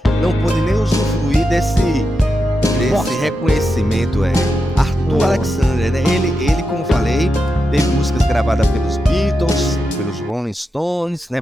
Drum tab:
CC |x-------|--------|--------|
HH |-xxxxxxx|xxxxxxxx|xxxxxxxx|
SD |--oo--o-|--o---o-|--oo--o-|
BD |o--ooo--|o--o-o-o|o--ooo--|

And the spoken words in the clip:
não pôde nem usufruir desse, Que desse bosta. reconhecimento. É. Arthur Pô. Alexander, né? Ele, ele, como falei, teve músicas gravadas pelos Beatles, pelos Rolling Stones, né?